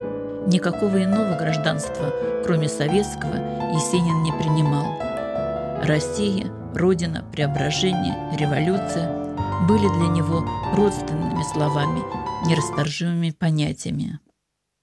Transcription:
Already playing: A1 B4
0.02 E3 G#3 D4
0.41 E3 G#3 D4
0.73 A1 E5
0.93 D5
1.12 E3 A3 C4 E5
1.32 F5
1.49 E3 A3 C4 E5
1.65 D5
1.83 C2 C5
2.00 B4
2.21 E3 A3 E4
2.57 E3 A3 E4
2.89 D2 G5
3.23 A3 B3 F4 F5
3.60 A3 B3 F4 A5
3.75 C6
3.93 D2 B5
4.10 C6
4.30 G#3 B3 E4 A5
4.48 B5
4.65 G#3 B3 E4 A5
4.84 G#5
5.00 C2 A3 C4 E4 E5
5.17 D5
5.35 D2 F3 B3 A4 E5
5.56 F5
5.75 E2 E3 B3 E4 G#4
5.95 B4
6.15 A2 C4 E4 A4
6.60 E2
7.03 A1
7.40 D1 D2 F5
7.57 G5
7.74 D3 D4 F4 F5
7.93 G5
8.10 D3 D4 F4 A5
8.42 F1 F2 G5
8.56 F5
8.73 D3 D4 A4 E5
8.89 D5
9.09 D3 D4 A4
9.37 G1 G2 A#5
9.52 C6
9.69 D3 D4 A#4 A#5
9.85 C6
10.01 D3 D4 A#4 D6
10.32 A#0 A#1 C6
10.47 A#5
10.63 D3 D4 G4 A5
10.79 G5
10.97 D3 D4 G4
11.22 C1 C2 A5
11.36 B5
11.52 E3 C4 G4 A5
11.67 B5
11.83 E3 C4 G4 C6
12.12 D1 D2 A5
12.26 B5
12.43 F3 A3 F4 A5
12.58 C6
12.73 F3 A3 F4 D6

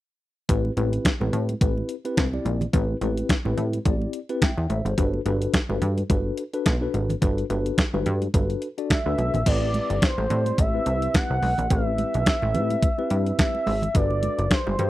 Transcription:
0.49 A1 C4 E4 G4 B4, kick, closed hi-hat, muted conga, low conga
0.65 muted conga
0.77 A1 C4 E4 G4 B4, closed hi-hat, high conga
0.93 closed hi-hat
1.05 kick, snare, closed hi-hat
1.20 A1 C4 E4 G4 B4, muted conga, high conga
1.33 A2, closed hi-hat, low conga
1.49 closed hi-hat, high conga
1.61 A1 C4 E4 G4 B4, kick, closed hi-hat, muted conga, high conga
1.77 muted conga
1.89 closed hi-hat
2.05 C4 E4 G4 B4, closed hi-hat
2.17 C2, kick, snare, closed hi-hat, muted conga, high conga
2.33 C4 E4 G4 D5, muted conga
2.45 A#1, closed hi-hat, high conga
2.61 closed hi-hat, low conga
2.73 A1 C4 E4 G4 B4, kick, closed hi-hat, low conga
3.01 A1 C4 E4 G4 B4, closed hi-hat, high conga
3.17 closed hi-hat
3.29 kick, snare, closed hi-hat
3.45 A1 C4 E4 G4 B4, muted conga, high conga
3.57 A2, closed hi-hat, low conga
3.73 closed hi-hat, high conga
3.85 A1 C4 E4 G4 D5, kick, closed hi-hat, muted conga, high conga
4.02 muted conga
4.13 closed hi-hat
4.29 C4 E4 G4 B4, closed hi-hat
4.42 E5 G5, kick, snare, closed hi-hat, muted conga, high conga
4.57 E2, muted conga
4.70 A1 C5 E5, closed hi-hat, high conga
4.85 G#1 A4 C5, closed hi-hat, low conga
4.98 G1 D4 F#4 A4 B4, kick, closed hi-hat, muted conga, low conga
5.14 muted conga
5.26 G1 D4 F#4 A4 B4, closed hi-hat, high conga
5.42 closed hi-hat
5.54 kick, snare, closed hi-hat, muted conga
5.69 G1 D4 F#4 A4 B4, muted conga, high conga
5.82 G2, closed hi-hat, low conga
5.98 closed hi-hat, high conga
6.10 G1 D4 F#4 A4 B4, kick, closed hi-hat, muted conga, high conga
6.38 closed hi-hat
6.53 D4 F#4 A4 B4, closed hi-hat
6.66 B1, kick, snare, closed hi-hat, high conga
6.81 D4 F#4 A4 B4
6.94 G#1, closed hi-hat, high conga
7.10 closed hi-hat, low conga
7.22 G1 D4 F#4 A4 B4, kick, closed hi-hat, muted conga, low conga
7.38 closed hi-hat
7.50 G1 D4 F#4 A4 B4, closed hi-hat, high conga
7.66 closed hi-hat
7.78 kick, snare, closed hi-hat, muted conga
7.93 G1 D4 F#4 A4 B4, muted conga, high conga
8.06 G2, closed hi-hat, low conga
8.22 closed hi-hat, high conga
8.34 G1 D4 F#4 A4 B4, kick, closed hi-hat, muted conga, high conga
8.50 closed hi-hat
8.62 closed hi-hat
8.78 D4 F#4 A4 D5, closed hi-hat
8.90 E5, kick, snare, closed hi-hat, high conga
9.06 D2 D4 F#4 A4 B4
9.18 B1, closed hi-hat, high conga
9.34 A#1, closed hi-hat, low conga
9.46 A1 C4 E4 G4 B4 D5, kick, closed hi-hat, crash, muted conga, low conga
9.74 closed hi-hat, high conga
9.90 G1, closed hi-hat
10.02 C5, kick, snare, closed hi-hat, muted conga
10.18 A1, muted conga, high conga
10.30 A2 C4 E4 G4 D5, closed hi-hat, low conga
10.46 closed hi-hat, high conga
10.58 A1 E5, kick, closed hi-hat, muted conga, high conga
10.74 C4 E4 G4 B4
10.86 C2, closed hi-hat
11.02 closed hi-hat
11.14 F#5, kick, snare, closed hi-hat, muted conga, high conga
11.30 C2
11.42 B1, open hi-hat, high conga
11.58 A#1, closed hi-hat, low conga
11.70 A1 C4 E4 G4 A#4 E5, kick, closed hi-hat, muted conga, low conga
11.78 B4
11.98 closed hi-hat, high conga
12.14 B1, closed hi-hat
12.26 kick, snare, closed hi-hat, muted conga
12.42 A1, muted conga, high conga
12.54 A2 C4 E4 G4 B4, closed hi-hat, low conga
12.70 closed hi-hat, high conga
12.82 kick, closed hi-hat, high conga
12.98 C4 E4 G4 B4, muted conga
13.10 G2, closed hi-hat
13.26 closed hi-hat
13.39 E5, kick, snare, closed hi-hat, high conga
13.55 muted conga
13.67 G#1, open hi-hat, high conga
13.82 closed hi-hat, low conga
13.94 G1 D4 F#4 A4 B4 D5, kick, closed hi-hat, muted conga, low conga
14.11 muted conga
14.23 closed hi-hat, high conga
14.39 F#1, closed hi-hat
14.51 C5, kick, snare, closed hi-hat
14.67 G1, muted conga, high conga
14.79 G2 D4 F#4 A4 B4, closed hi-hat, low conga

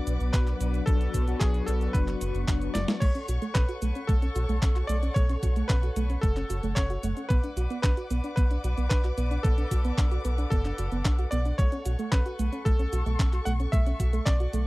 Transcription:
Already playing: F#3 B3 D4 F#4 B4 D5 F#5 D6
0.07 B1, closed hi-hat, cabasa
0.20 B1, closed hi-hat, cabasa
0.33 B1 B4, kick, clap, closed hi-hat, cabasa
0.47 clap, closed hi-hat, cabasa
0.61 B1, closed hi-hat, cabasa
0.74 closed hi-hat, cabasa
0.86 B1 F#3 B3 D4 F#4 A4 C#6, kick, closed hi-hat, cabasa
1.01 closed hi-hat, cabasa
1.14 B1, kick, closed hi-hat, cabasa
1.27 F#3 B3 D4 F#4, closed hi-hat, cabasa
1.39 B1 G#4, kick, clap, closed hi-hat, cabasa
1.54 closed hi-hat, cabasa
1.66 B1 A4, closed hi-hat, cabasa
1.81 closed hi-hat, cabasa
1.93 F#1 B4, kick, closed hi-hat, cabasa
2.08 clap, closed hi-hat, cabasa
2.21 F#1, closed hi-hat, cabasa
2.34 F#1, closed hi-hat, cabasa
2.48 F#1 F#3 B3 D4 F#4, kick, clap, closed hi-hat, cabasa
2.62 closed hi-hat, cabasa
2.74 F#1 D5, snare, closed hi-hat, cabasa
2.88 snare, closed hi-hat, cabasa
3.00 B1 A3 A4 C#5 F#5, kick, closed hi-hat, crash, cabasa
3.15 C#4, closed hi-hat, cabasa
3.28 B1 F#4, closed hi-hat, cabasa
3.42 A3, closed hi-hat, cabasa
3.54 B1 C#4 B4, kick, clap, closed hi-hat, cabasa
3.69 F#4, closed hi-hat, cabasa
3.82 B1 A3, closed hi-hat, cabasa
3.95 C#4, closed hi-hat, cabasa
4.07 B1 A3 A4, kick, closed hi-hat, cabasa
4.22 C#4, closed hi-hat, cabasa
4.35 B1 F#4, closed hi-hat, cabasa
4.49 B1 A3, closed hi-hat, cabasa
4.62 B1 C#4, kick, clap, closed hi-hat, cabasa
4.76 F#4, clap, closed hi-hat, cabasa
4.87 B1 A3 D5, closed hi-hat, cabasa
5.03 C#4, closed hi-hat, cabasa
5.14 B1 A3 C#5, kick, closed hi-hat, cabasa
5.29 C#4, closed hi-hat, cabasa
5.43 B1 F#4, kick, closed hi-hat, cabasa
5.56 A3, closed hi-hat, cabasa
5.68 B1 C#4 B4, kick, clap, closed hi-hat, cabasa
5.83 F#4, closed hi-hat, cabasa
5.96 B1 A3, closed hi-hat, cabasa
6.10 C#4, closed hi-hat, cabasa
6.21 F#1 A3 A4, kick, closed hi-hat, cabasa
6.37 C#4, clap, closed hi-hat, cabasa
6.50 F#1 F#4, closed hi-hat, cabasa
6.63 F#1 A3, closed hi-hat, cabasa
6.75 F#1 C#4 C#5, kick, clap, closed hi-hat, cabasa
6.90 F#4, closed hi-hat, cabasa
7.03 F#1 A3, closed hi-hat, cabasa
7.17 C#4, closed hi-hat, cabasa
7.29 B1 B3 B4 D5 D6, kick, closed hi-hat, cabasa
7.44 D4, closed hi-hat, cabasa
7.57 B1 F#4, closed hi-hat, cabasa
7.70 B3, closed hi-hat, cabasa
7.82 B1 D4 B4, kick, clap, closed hi-hat, cabasa
7.97 F#4, closed hi-hat, cabasa
8.10 B1 B3, closed hi-hat, cabasa
8.24 D4, closed hi-hat, cabasa
8.36 B1 B3 B4, kick, closed hi-hat, cabasa
8.51 D4, closed hi-hat, cabasa
8.64 B1 F#4, closed hi-hat, cabasa
8.78 B1 B3, closed hi-hat, cabasa
8.89 B1 D4 B4, kick, clap, closed hi-hat, cabasa
9.04 F#4, clap, closed hi-hat, cabasa
9.18 B1 B3, closed hi-hat, cabasa
9.31 D4, closed hi-hat, cabasa
9.43 B1 B3 A4, kick, closed hi-hat, cabasa
9.58 D4, closed hi-hat, cabasa
9.71 B1 F#4, kick, closed hi-hat, cabasa
9.85 B3, closed hi-hat, cabasa
9.98 B1 D4, kick, clap, closed hi-hat, cabasa
10.11 F#4, closed hi-hat, cabasa
10.25 B1 B3, closed hi-hat, cabasa
10.38 D4, closed hi-hat, cabasa
10.50 F#1 B3 A4, kick, closed hi-hat, cabasa
10.65 D4, clap, closed hi-hat, cabasa
10.78 F#1 F#4, closed hi-hat, cabasa
10.92 F#1 B3, closed hi-hat, cabasa
11.05 B1 D4, kick, clap, closed hi-hat, cabasa
11.19 F#4, closed hi-hat, cabasa
11.31 B1 B3 D5, closed hi-hat, cabasa
11.45 D4, closed hi-hat, cabasa
11.58 B1 A3 A4 C#5 C#6, kick, closed hi-hat, cabasa
11.72 C#4, closed hi-hat, cabasa
11.86 B1 F#4, closed hi-hat, cabasa
11.99 A3, closed hi-hat, cabasa
12.12 B1 C#4 B4, kick, clap, closed hi-hat, cabasa
12.26 F#4, closed hi-hat, cabasa
12.39 B1 A3, closed hi-hat, cabasa
12.52 C#4, closed hi-hat, cabasa
12.65 B1 A3 A4, kick, closed hi-hat, cabasa
12.79 C#4, closed hi-hat, cabasa
12.93 B1 F#4, closed hi-hat, cabasa
13.06 B1 A3, closed hi-hat, cabasa
13.19 B1 C#4, kick, clap, closed hi-hat, cabasa
13.33 F#4, clap, closed hi-hat, cabasa
13.45 B1 A3 F#5, closed hi-hat, cabasa
13.60 C#4, closed hi-hat, cabasa
13.72 B1 A3 E5, kick, closed hi-hat, cabasa
13.86 C#4, closed hi-hat, cabasa
14.00 B1 F#4, kick, closed hi-hat, cabasa
14.13 A3, closed hi-hat, cabasa
14.26 B1 C#4 D5, kick, clap, closed hi-hat, cabasa
14.40 F#4, closed hi-hat, cabasa
14.53 B1 A3, closed hi-hat, cabasa

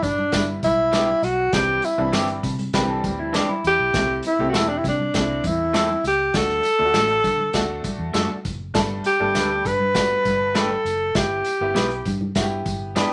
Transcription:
Already playing: D4
0.03 G2 D4, kick, closed hi-hat, tambourine, high conga, low conga
0.18 high conga
0.32 G1 G3 B3 E4, kick, snare, closed hi-hat, tambourine, muted conga
0.63 B1 E4, kick, closed hi-hat, tambourine, muted conga, high conga
0.92 G3 B3 D4 G4, snare, closed hi-hat, tambourine, muted conga
1.09 high conga
1.22 B1 F#4, closed hi-hat, tambourine, muted conga
1.53 C2 E3 G3 C4 D4 G4, kick, snare, closed hi-hat, tambourine, muted conga, low conga
1.82 E4, closed hi-hat, tambourine, muted conga
1.98 C2 E3 G3 C4 D4 E4
2.13 G1 E3 C4 D4 G4, snare, closed hi-hat, tambourine, muted conga
2.27 closed hi-hat
2.43 C3, kick, closed hi-hat, tambourine, high conga, low conga
2.59 closed hi-hat, high conga
2.73 C2 D#3 G3 C4 D4 G4 B4, kick, snare, closed hi-hat, tambourine
2.81 E3
2.89 A4
3.04 D2 G4, kick, closed hi-hat, tambourine, muted conga, high conga
3.19 E4
3.33 E3 C4 D4 G4, snare, closed hi-hat, tambourine, muted conga
3.49 E4, high conga
3.64 E2 G4, closed hi-hat, tambourine
3.79 B1
3.93 C2 A3 C4 E4, kick, snare, closed hi-hat, tambourine, muted conga, low conga
4.23 closed hi-hat, tambourine, muted conga
4.27 E4
4.39 C2 A3 C4 G4
4.49 A3 F#4
4.54 E1 C4 E4 A4, snare, closed hi-hat, tambourine, muted conga
4.59 E4
4.69 D4
4.78 E4
4.84 C3, kick, closed hi-hat, tambourine, muted conga, high conga, low conga
4.88 D4
4.99 high conga
5.14 C2 A3 C4 E4, kick, snare, closed hi-hat, tambourine
5.44 E2 E4, kick, closed hi-hat, tambourine, high conga
5.73 A3 C4 E4 A4, snare, closed hi-hat, tambourine
5.89 high conga
6.04 C#2 G4, closed hi-hat, tambourine, muted conga
6.34 D2 A3 D4 F#4 A4, kick, snare, closed hi-hat, tambourine, muted conga, low conga
6.49 snare, high conga
6.63 closed hi-hat, tambourine, muted conga
6.78 D2 A3 D4 F4
6.85 F#4
6.93 A1 A3 D4 F#4 A4, snare, closed hi-hat, tambourine, muted conga
7.08 closed hi-hat
7.24 D3, kick, closed hi-hat, tambourine, muted conga, high conga, low conga
7.39 high conga
7.53 D2 A3 D4 F#4, kick, snare, closed hi-hat, tambourine
7.84 muted fingered electric bass stroke, kick, closed hi-hat, tambourine, high conga
7.98 E2
8.14 F#2 A3 D4 F#4 A4, snare, closed hi-hat, tambourine
8.30 high conga
8.45 F#1, kick, closed hi-hat, tambourine, muted conga
8.74 G1 G3 A3 B3 D4 A4, kick, snare, closed hi-hat, tambourine, muted conga, low conga
9.04 G4, closed hi-hat, tambourine, muted conga
9.20 G1 G3 A3 B3 D4 A4
9.35 D2 A3 D4 G4 B4, snare, closed hi-hat, tambourine
9.65 G2 B4, kick, closed hi-hat, tambourine, muted conga, high conga, low conga
9.80 high conga
9.94 G3 A3 B3 D4 F#4, kick, snare, closed hi-hat, tambourine
10.25 G1, kick, closed hi-hat, tambourine, muted conga, high conga
10.55 A3 D4 G4 A4 B4, snare, closed hi-hat, tambourine
10.70 high conga
10.85 F#1, closed hi-hat, tambourine, muted conga
11.15 G1 B3 E4 G4, kick, snare, closed hi-hat, tambourine, muted conga, low conga
11.44 closed hi-hat, tambourine
11.61 G1 B3 E4 G4
11.74 B1 B3 E4 G4 B4, snare, closed hi-hat, tambourine
11.90 closed hi-hat
12.05 G2, kick, closed hi-hat, tambourine, muted conga, high conga, low conga
12.21 high conga
12.35 G2 B3 E4 F#4, kick, snare, closed hi-hat, tambourine
12.42 G4
12.66 G1, kick, closed hi-hat, tambourine, high conga
12.96 B3 D4 E4 G4 B4, snare, closed hi-hat, tambourine

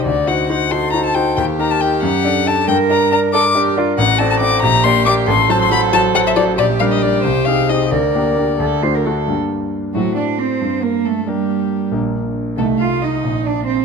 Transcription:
0.05 D2 F#4 D5
0.27 D#4 F#4 C5 F#5
0.49 D#4 F#4 C5 F#5
0.71 D#4 F#4 A4 C5 C6
0.92 D#4 F#4 C5 A#5
1.05 A5
1.15 D#4 F#4 C5 G5
1.36 D#2 G4 G5
1.59 D#4 G4 A#4 A#5
1.71 A5
1.80 D#4 G4 A#4 G5
2.02 F#2 F#5
2.24 D4 A4 D5
2.46 D4 A4 D5 A5
2.68 G2 A#4 G5
2.89 D4 A#4 D5 A#5
3.11 D4 A#4 D5 A#5
3.33 D4 A4 A#4 D5 D6
3.54 D4 G4 A#4 D5
3.77 D4 F4 A#4 D5
3.98 A1 F#4 F#5
4.18 C4 A4 D5 A5
4.30 A5
4.40 C4 A4 D5 D6
4.62 A#1 G4 A#5
4.84 A#3 G4 D5 C6
5.05 A#3 G4 D5 D6
5.27 A1 A4 C6
5.49 F#3 F#4 C5 A5
5.61 C6
5.71 F#3 F#4 C5 B5
5.92 F#3 F#4 C5 A5
6.14 F#3 F#4 C5 F#5
6.27 E5
6.36 F#3 F#4 C5 D5
6.58 A#1 G4 D5
6.79 G3 D4 A#4 F5
6.92 D#5
7.02 G3 D4 A#4 D5
7.24 C2 C5
7.45 C4 D#4 G#4 F5
7.69 C4 D#4 G#4 D#5
7.91 D2 A#4 D5
8.15 A#3 D4 G4
8.37 A#3 D4 G4
8.60 D2 A4
8.82 A3 D4 F#4 C5
8.94 A#4
9.05 A3 D4 F#4 A4
9.28 G2 A#3 D4 G4
9.94 A2 F#3 A3 C4 F#4
10.16 D4 D5
10.38 C4 C5
10.61 G2
10.82 A#3 A#4
11.05 A3 A4
11.27 G3 A#3 D4 G4 A#4
11.92 A#1 A#3 D4 A#4
12.57 C2 A3 D#4 A4
12.79 F4 F5
13.02 D#4 D#5
13.24 A#1
13.46 D4 D5
13.67 C4 C5

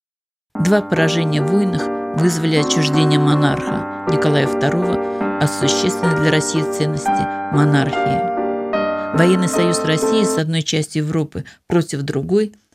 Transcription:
0.55 G2
0.96 A#3 D4 G4
1.38 A#3 D4 G4
1.78 A#3 D4 G4
2.18 D2
2.57 C4 D4 F#4
2.93 C4 D4 F#4
3.30 C4 D4 F#4
3.67 G2
4.07 A#3 D4 G4
4.45 A#3 D4 G4
4.82 A#3 D4 G4
5.21 G2
5.62 A#3 D4 G4
6.03 A#3 D4 G4 A#4
6.55 A#3 D4 G4
7.06 G2 G5
7.53 A#3 D4 G4
7.93 A#3 D4 G4 F5
8.36 A#3 D4 G4
8.73 G2 D#5
9.14 A3 C4 A4
9.54 A3 C4 A4 D#5
10.02 A3 C4 A4

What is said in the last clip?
Два поражения в войнах вызвали отчуждение монарха Николая II от существенной для России ценности– монархии. Военный союз России с одной частью Европы против другой